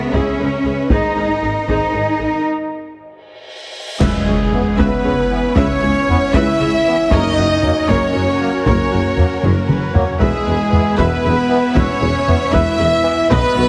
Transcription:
Already playing: B3 G#4 A#4 E5
0.12 C#2 C#4 E4 G#4, taiko
0.39 C#2 G#4 A#4 B4
0.64 C#2 G#4 B4
0.90 G#1 D#4 G#4 A#4 C5 D#5, taiko
1.16 G#1 G#4 A#4
1.42 G#1 G#4 A#4
1.67 G#1 D#4 G#4 C5, taiko
1.93 G#1 G#4 A#4
2.19 G#1 G#4 A#4
2.45 cymbal swell
3.99 C#2 C#3 G#3 C#4 E4 G#4 B4 C#5 E5, concert bass drum, taiko, crash, impact
4.26 C#2 C#3 G#4 C#5
4.52 E3 B3, taiko low
4.77 C#2 C#3 B3 B4 E5, taiko
5.04 C#2 C#3 G#4 C#5
5.32 E3 B3
5.55 C#2 C#3 C#4 B4 C#5 E5, taiko
5.82 C#2 C#3 G#4 C#5
6.09 E3 B3, taiko low
6.33 C#2 C#3 E4 B4 E5, taiko
6.59 C#2 C#3 G#4 C#5
6.87 E3 B3
7.11 F#1 F#2 D#4 F#4 A#4 C#5 D#5, taiko
7.37 F#1 F#2 F#4 A#4
7.63 F#3 A#3, taiko low
7.88 F#1 F#2 C#4 A#4 C#5, taiko
8.14 F#1 F#2 F#4 A#4
8.40 F#3 A#3
8.65 F#1 F#2 C#4 A#4 C#5, taiko
8.91 F#1 F#2 F#4 A#4
9.17 F#3 A#3, taiko low
9.43 F#1 F#2 A#4, taiko mid
9.69 F#1 F#2 B4, taiko mid
9.94 F#3 A#3 C#5, taiko low
10.20 E1 E2 G#3 B3 E4 G#4 B4 E5, taiko
10.45 E1 E2 G#4 B4
10.71 E3 B3, taiko low
10.97 E1 E2 B3 B4 E5, taiko
11.24 E1 E2 G#4 B4
11.49 E3 B3
11.75 E1 E2 C#4 B4 C#5 E5, taiko
12.00 E1 E2 G#4 B4
12.27 E3 B3, taiko low
12.52 E1 E2 E4 B4 E5, taiko
12.79 E1 E2 G#4 B4
13.04 E3 B3
13.30 B1 B2 B3 F#4 B4 D#5, taiko
13.57 B1 B2 F#4 B4

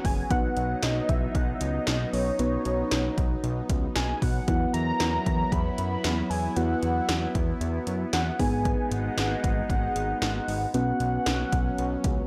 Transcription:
Already playing: F#3 B3 C#4 F#4 B4
0.05 F#1 G#5, kick, open hi-hat
0.31 B1 B3 D#4 F#4 B4 F#5, kick, closed hi-hat
0.57 B1 F#5, closed hi-hat
0.83 B1 D#5, snare, closed hi-hat
1.09 B1 E5, kick, closed hi-hat
1.35 B1 F#5, kick, closed hi-hat
1.54 E5
1.61 C#2 D#5, closed hi-hat
1.87 B1, snare, closed hi-hat
2.13 B1 C#5, open hi-hat
2.39 B1 B3 D#4 F#4 B4, closed hi-hat
2.65 B1, closed hi-hat
2.91 B1, snare, closed hi-hat
3.18 B1, kick, closed hi-hat
3.44 B1, closed hi-hat
3.69 C#2, kick, closed hi-hat
3.96 B1 G#5, snare, closed hi-hat
4.22 B1 F#5, kick, open hi-hat
4.47 E2 F#3 B3 E4 F#4 B4, kick, closed hi-hat
4.74 E2 A#5, closed hi-hat
5.00 E2, snare, closed hi-hat
5.26 E2, kick, closed hi-hat
5.52 E2 B5, kick, closed hi-hat
5.78 F#2 B5, closed hi-hat
6.04 E2, snare, closed hi-hat
6.30 E2 G#5, open hi-hat
6.56 E2 B3 E4 F#4 B4 F#5, closed hi-hat
6.83 E2, closed hi-hat
7.09 E2, snare, closed hi-hat
7.35 E2, kick, closed hi-hat
7.61 E2, closed hi-hat
7.87 F#2, closed hi-hat
8.13 E2 F#5, snare, closed hi-hat
8.39 G#1 G#3 B3 D#4 G#4 B4 G#5, kick, open hi-hat
8.65 kick, closed hi-hat
8.91 G#1 F#5, closed hi-hat
9.17 G#1, snare, closed hi-hat
9.44 G#1, kick, closed hi-hat
9.70 G#1 F#5, kick, closed hi-hat
9.96 G#1, closed hi-hat
10.22 G#1 F#5, snare, closed hi-hat
10.48 G#1, open hi-hat
10.74 B1 F#3 B3 C#4 F#4 B4 F#5, closed hi-hat
11.00 B1, closed hi-hat
11.26 B1, snare, closed hi-hat
11.52 B1, kick, closed hi-hat
11.78 B1, closed hi-hat
12.04 C#2, kick, closed hi-hat

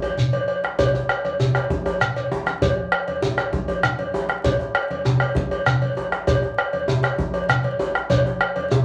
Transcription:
0.02 cowbell, djembe tone
0.18 djembe slap, high conga, low conga, shekere
0.33 cowbell, high conga
0.48 cowbell
0.63 bombo rim, djembe slap, high conga
0.79 bombo low, cowbell, high conga, low conga, djembe bass, shekere
0.94 high conga, djembe tone, shekere
1.09 bombo rim, cowbell, djembe slap, shekere
1.25 bombo rim, cowbell, high conga, shekere
1.40 djembe tone, low conga, shekere
1.55 bombo rim, cowbell, djembe slap, high conga, shekere
1.70 bombo low, djembe slap, high conga, djembe bass
1.86 bombo rim, cowbell, djembe tone
2.01 bombo rim, low conga, shekere
2.16 bombo rim, cowbell, djembe slap, low conga, shekere
2.31 bombo rim, high conga, djembe tone
2.46 bombo rim, djembe slap, high conga, shekere
2.62 bombo low, cowbell, high conga, djembe bass, low conga, shekere
2.92 bombo rim, cowbell
3.08 cowbell, high conga
3.22 bombo rim, djembe tone, low conga, shekere
3.38 bombo rim, cowbell, djembe slap, shekere
3.53 bombo low, djembe slap, high conga, djembe bass
3.68 cowbell, djembe tone
3.83 bombo rim, djembe slap, high conga, low conga, shekere
3.99 cowbell, high conga
4.14 cowbell, djembe tone
4.29 bombo rim, djembe slap, high conga
4.44 bombo low, cowbell, high conga, djembe bass, low conga, shekere
4.59 djembe tone
4.75 bombo rim, cowbell
4.90 cowbell, high conga
5.05 bombo rim, djembe tone, low conga, shekere
5.20 bombo rim, cowbell, shekere
5.35 bombo low, djembe slap, high conga, djembe bass
5.51 cowbell, djembe tone
5.66 bombo rim, djembe slap, high conga, low conga, shekere
5.82 cowbell, high conga
5.97 cowbell, djembe tone
6.12 bombo rim, djembe slap, high conga
6.27 bombo low, cowbell, high conga, djembe bass, low conga, shekere
6.42 djembe tone
6.58 bombo rim, cowbell
6.73 cowbell, high conga
6.88 bombo rim, djembe tone, low conga, shekere
7.03 bombo rim, cowbell, djembe slap, shekere
7.18 bombo low, djembe slap, high conga, djembe bass
7.34 cowbell, djembe tone
7.49 bombo rim, djembe slap, high conga, low conga, shekere
7.64 cowbell, high conga
7.79 cowbell, djembe tone
7.95 bombo rim, djembe slap, high conga
8.10 bombo low, cowbell, djembe slap, high conga, low conga, djembe bass, shekere
8.26 djembe tone
8.41 bombo rim, cowbell
8.56 bombo rim, cowbell, high conga
8.71 bombo rim, djembe slap, high conga, djembe tone, low conga, shekere

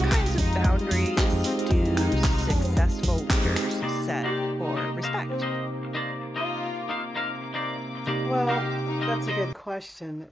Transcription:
Already playing: G#3 C4 D#4 F4 G4 D#5 F5
0.00 C2 G4
0.11 kick, clap, closed hi-hat
0.26 open hi-hat
0.38 F2 D#4, kick, open hi-hat
0.53 closed hi-hat
0.64 kick, closed hi-hat
0.79 closed hi-hat
0.91 F2, open hi-hat
1.06 closed hi-hat
1.17 G#3 C4 D#4 G4, kick, clap, closed hi-hat
1.33 F2
1.44 C4, open hi-hat
1.58 C4, closed hi-hat
1.69 F2 G#3 C4 D#4 G4, kick, closed hi-hat
1.85 closed hi-hat
1.97 D#4, finger snap, open hi-hat
2.12 C2, closed hi-hat
2.24 kick, clap, closed hi-hat
2.38 open hi-hat
2.50 F2, kick, open hi-hat
2.65 closed hi-hat
2.77 kick, closed hi-hat
2.92 closed hi-hat
3.03 F2, kick, open hi-hat
3.18 closed hi-hat
3.29 G#3 C4 D#4 G4, kick, clap, open hi-hat
3.45 F2, closed hi-hat
3.56 finger snap, open hi-hat
3.71 closed hi-hat
3.82 C3 A#3 D#4 G4 A#4 C5 D5 D6
4.09 muted clean electric guitar stroke
4.24 D#4 G4 A#4 C5 D5
4.62 D#4
4.77 D#4 A#4 C5 D#5
5.03 D#4 A#4 C5 F5
5.30 C4, muted clean electric guitar stroke
5.42 D#4 A#4 C5 D#5
5.83 muted clean electric guitar stroke
5.95 D#4 A#4 C5 D5
6.21 muted clean electric guitar stroke
6.36 D#4 F4 A#4 C5 D#5
6.89 D#4 A#4 C5 F5
7.15 D#4 A#4 C5 F5
7.42 muted clean electric guitar stroke
7.54 D#4 A#4 C5 D5
7.95 muted clean electric guitar stroke
8.07 C3 A#3 D#4 G4 A#4 C5 D5
8.34 muted clean electric guitar stroke
8.48 D#4 G4 A#4 C5 F5
8.87 D#4
9.01 D#4 A#4 C5 D#5
9.28 D#4 A#4 C5 D#5

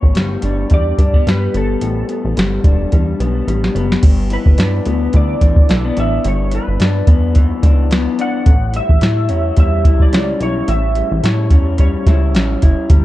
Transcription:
Already playing: A2 D3 B3 E4 C#5
0.03 A1, kick
0.15 G1 G3, snare, closed hi-hat
0.42 G1 D4, closed hi-hat
0.70 E2 G3, kick, closed hi-hat
0.74 D5
0.98 G2 A3, kick, closed hi-hat
1.14 B3, kick
1.27 G2 G3 B4, snare, closed hi-hat
1.54 G1 B3 A4, closed hi-hat
1.81 A1 A2, closed hi-hat
2.09 B3, closed hi-hat
2.25 A1
2.37 G1 G3, snare, closed hi-hat
2.64 E1 D4, kick, closed hi-hat
2.92 E2 G3, kick, closed hi-hat
3.20 B1 B3, closed hi-hat
3.47 A1 G3, closed hi-hat
3.64 snare
3.75 F#1 B3, closed hi-hat
3.92 snare
4.03 G1 G2, kick, closed hi-hat, crash
4.30 E3 B4, closed hi-hat
4.46 G1, kick
4.58 G2 D4, snare, closed hi-hat
4.86 D2 B3, closed hi-hat
5.13 D2 E3 D5, kick, closed hi-hat
5.41 A1 D4, kick, closed hi-hat
5.56 kick
5.69 B1 A3, snare, closed hi-hat
5.85 B3
5.97 A1 D4 E5, closed hi-hat
6.24 G1 G2 C#5, closed hi-hat
6.51 E3 B4, closed hi-hat
6.68 G1
6.80 G2 D4, snare, closed hi-hat
7.07 E2 B3, kick, closed hi-hat
7.35 E3, kick, closed hi-hat
7.63 C#2 D4, kick, closed hi-hat
7.91 B3, snare, closed hi-hat
8.19 D4 F#5, closed hi-hat
8.46 A1 A2, kick, closed hi-hat
8.74 G3 E5, closed hi-hat
8.89 A1, kick
9.01 A2 E4, snare, closed hi-hat
9.29 E2 C#4, closed hi-hat
9.57 E2 G3 E5, kick, closed hi-hat
9.84 B1 E4, kick, closed hi-hat
10.00 D5, kick
10.12 C#2 C#4, snare, closed hi-hat
10.40 B1 E4 C#5, closed hi-hat
10.68 A1 A2 E5, closed hi-hat
10.95 G3, closed hi-hat
11.11 A1
11.24 A2 E4 C#5, snare, closed hi-hat
11.50 E2 C#4, kick, closed hi-hat
11.78 G3 C#5, kick, closed hi-hat
12.07 C#2 E4, kick, snare, closed hi-hat
12.34 A1 C#4, snare, closed hi-hat
12.62 F#1 E4, kick, closed hi-hat
12.90 G1 G3, kick, closed hi-hat

